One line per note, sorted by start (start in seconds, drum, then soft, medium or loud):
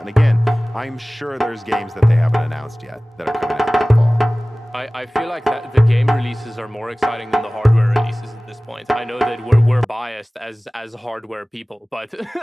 0.16 darbuka dum loud
0.47 darbuka tek medium
1.40 darbuka tek medium
1.72 darbuka tek medium
2.02 darbuka dum medium
2.34 darbuka tek medium
2.65 darbuka ka soft
2.96 darbuka ka soft
3.27 darbuka tek medium
3.35 darbuka ka medium
3.43 darbuka tek medium
3.50 darbuka ka medium
3.60 darbuka tek medium
3.67 darbuka ka medium
3.74 darbuka tek medium
3.81 darbuka ka medium
3.90 darbuka dum medium
4.20 darbuka tek medium
5.16 darbuka tek medium
5.46 darbuka tek medium
5.77 darbuka dum loud
6.08 darbuka tek medium
7.03 darbuka tek medium
7.33 darbuka tek medium
7.65 darbuka dum medium
7.96 darbuka tek medium
8.90 darbuka tek medium
9.21 darbuka tek medium
9.52 darbuka dum medium